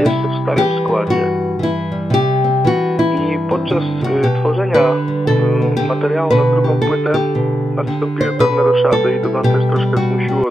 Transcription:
nylon-string guitar
Already playing: G3
0.05 C3 E4
0.56 E3 G4
0.88 G3
1.07 G2 F#4
1.59 E3
1.63 E4
1.92 G3
2.10 C3 G4
2.44 C4
2.65 E3 F#4
2.99 E4
3.17 G2
3.51 C4
3.70 D3
4.01 C3 F#4
4.23 B2 G4
4.74 D3 B4
5.08 G3
5.27 B2 A4
5.62 B3
5.77 D3 G4
6.30 B2 B4
6.64 G4
6.82 D3 A4
7.14 G4
7.35 B2
7.87 D3 G4
8.21 C5
8.39 B2 B4
8.91 G3 A4
9.23 E4
9.43 B2 G4
9.76 G3
9.96 G3 F#4
10.28 G3

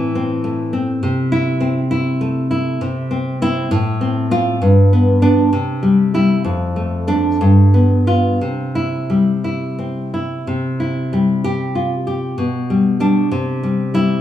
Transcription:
nylon-string guitar
Already playing: A2 E3
0.15 C4
0.44 A3
0.73 C4
1.03 C3
1.32 E4
1.61 C4
1.91 E4
2.21 A3
2.51 E4
2.81 C3
3.11 C4
3.42 C4 E4
3.71 A2
4.01 C4
4.31 C4 F4
4.62 G2
4.93 B3
5.22 B3 D4
5.53 C3
5.83 G3
6.14 G3 E4
6.45 F2
6.76 A3
7.07 A3 D4
7.41 G2
7.74 B3
8.07 B3 F4
8.41 C3
8.75 E4
9.10 G3
9.44 E4
9.79 C4
10.14 E4
10.47 C3
10.80 E4
11.13 G3
11.44 G4
11.75 F4
12.07 G4
12.38 B2
12.70 G3
13.00 G3 D4
13.32 C3
13.63 G3
13.94 G3 E4

